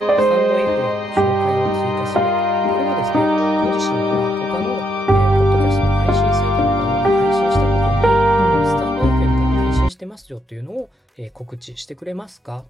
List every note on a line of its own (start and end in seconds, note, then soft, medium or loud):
0.00 0.18 G#3 soft
0.00 1.11 G#3 soft
0.00 1.15 G#3 medium
0.00 1.65 C4 soft
0.00 0.17 D#4 soft
0.00 0.68 D#4 soft
0.00 0.23 G4 soft
0.00 0.13 G#4 medium
0.00 5.05 D#5 soft
0.00 1.12 G5 soft
0.00 3.08 C6 medium
0.09 0.16 D5 medium
0.17 1.13 G#3 soft
0.17 1.65 D#4 soft
0.17 0.88 C5 medium
0.67 1.15 D#4 soft
0.67 3.16 G4 medium
1.15 5.08 G2 medium
1.15 5.05 G3 medium
1.15 1.64 G3 medium
1.15 2.17 G4 medium
1.15 5.05 A#4 soft
1.15 5.05 G5 soft
1.65 2.14 G3 soft
1.65 2.62 D#4 soft
2.15 2.64 G3 soft
2.15 3.09 F4 medium
2.15 3.13 A#4 soft
2.64 3.13 G3 soft
2.64 3.61 D#4 soft
3.11 3.60 G3 soft
3.11 4.57 D#4 medium
3.11 3.38 G#4 soft
3.11 8.98 D6 medium
3.38 4.10 A#4 soft
3.62 4.11 G3 soft
3.62 5.19 D#4 soft
4.11 4.59 G3 soft
4.11 6.07 A#4 soft
4.60 5.08 G3 soft
4.60 8.10 G4 soft
5.08 5.79 G1 medium
5.08 9.02 G2 medium
5.08 6.07 G3 medium
5.08 6.03 G4 medium
5.08 8.99 A#4 medium
5.08 8.99 F5 soft
5.08 9.89 G5 soft
5.58 6.57 A#3 soft
5.58 6.56 D4 soft
5.83 7.51 G1 medium
6.07 7.05 G3 soft
6.07 7.05 D4 soft
6.07 7.09 F4 medium
6.57 7.55 A#3 soft
6.57 7.54 D4 soft
7.05 8.03 G3 soft
7.05 8.03 D4 soft
7.05 8.00 G4 medium
7.55 8.98 G1 medium
7.55 9.51 A#3 soft
7.55 8.53 D4 soft
8.04 9.00 G3 soft
8.04 9.12 D4 soft
8.04 8.74 A#4 medium
8.54 9.01 D4 soft
8.54 9.89 G4 medium
9.02 9.72 C2 medium
9.02 9.89 C3 medium
9.02 9.89 D#4 medium
9.02 9.89 A#4 medium
9.02 9.89 C6 medium
9.52 9.89 G3 soft
9.52 9.89 D#4 soft
9.76 9.89 C2 medium